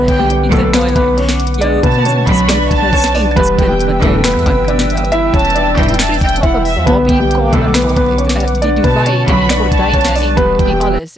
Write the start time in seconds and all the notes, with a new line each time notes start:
Already playing: D3 B3 B4 F#5 D6
0.08 B1 G5, kick, closed hi-hat
0.19 G3 G4
0.30 closed hi-hat
0.52 B1 D2 B2 F#3 A3 A4, kick, closed hi-hat
0.73 B3 B4, finger snap, snare, closed hi-hat
0.81 closed hi-hat
0.89 closed hi-hat
0.96 B1 B3 B4, kick, closed hi-hat
1.17 C#4 C#5, closed hi-hat
1.29 snare
1.40 closed hi-hat
1.47 closed hi-hat
1.54 closed hi-hat
1.61 D4 D5 C#6, closed hi-hat
1.83 B2 B3 B4 A5, kick, closed hi-hat
2.05 C#4 C#5, closed hi-hat
2.27 B1 D2 B2 F#3 B5, kick, closed hi-hat
2.49 D4 D5, finger snap, snare, closed hi-hat
2.71 B1 A5, kick, closed hi-hat
2.93 B1 C#4 C#5, kick, closed hi-hat
3.00 snare, closed hi-hat
3.08 closed hi-hat
3.15 D4 D5, open hi-hat
3.35 E1 E3 G3 B3 G4 B4 E5 G5 E6, kick, closed hi-hat
3.58 E1 G5, kick, closed hi-hat
3.69 G3 G4
3.80 closed hi-hat
4.02 E1 B1 G2 E3 A3 A4, kick, closed hi-hat
4.24 B3 B4, finger snap, snare, closed hi-hat
4.32 E2, closed hi-hat
4.39 closed hi-hat
4.46 G1 B3 B4, kick, closed hi-hat
4.68 D4 D5, closed hi-hat
4.79 snare
4.90 closed hi-hat
4.97 closed hi-hat
5.05 closed hi-hat
5.12 E4 E5, closed hi-hat
5.34 E1 C#4 C#5 A5, kick, closed hi-hat
5.39 closed hi-hat
5.45 closed hi-hat
5.50 closed hi-hat
5.55 D4 D5, closed hi-hat
5.78 E1 B1 G2 E3 G5, kick, closed hi-hat
5.83 closed hi-hat
5.89 closed hi-hat
5.94 closed hi-hat
5.99 A5, finger snap, snare, closed hi-hat
6.07 closed hi-hat
6.14 closed hi-hat
6.21 E1 G5, kick, closed hi-hat
6.29 closed hi-hat
6.36 closed hi-hat
6.43 E1 E4 E5 F#5, kick, closed hi-hat
6.65 E5, open hi-hat
6.76 E2
6.86 B1 D3 B3 B4 F#5 D6, kick, closed hi-hat
7.09 B1 G5, kick, closed hi-hat
7.20 G3 G4
7.31 closed hi-hat
7.53 B1 D2 B2 F#3 A3 A4, kick, closed hi-hat
7.74 B3 B4, finger snap, snare, closed hi-hat
7.82 closed hi-hat
7.89 closed hi-hat
7.96 B1 B3 B4, kick, closed hi-hat
8.18 C#4 C#5, closed hi-hat
8.29 snare
8.40 closed hi-hat
8.48 closed hi-hat
8.55 closed hi-hat
8.62 D4 D5 C#6, closed hi-hat
8.84 B2 B3 B4 A5, kick, closed hi-hat
9.06 C#4 C#5, closed hi-hat
9.28 B1 D2 B2 F#3 B5, kick, closed hi-hat
9.49 D4 D5, finger snap, snare, closed hi-hat
9.72 B1 A5, kick, closed hi-hat
9.94 B1 C#4 C#5, kick, closed hi-hat
10.01 snare, closed hi-hat
10.08 closed hi-hat
10.16 D4 D5, open hi-hat
10.36 E1 E3 G3 B3 G4 B4 E5 G5 E6, kick, closed hi-hat
10.59 E1 G5, kick, closed hi-hat
10.70 G3 G4
10.81 closed hi-hat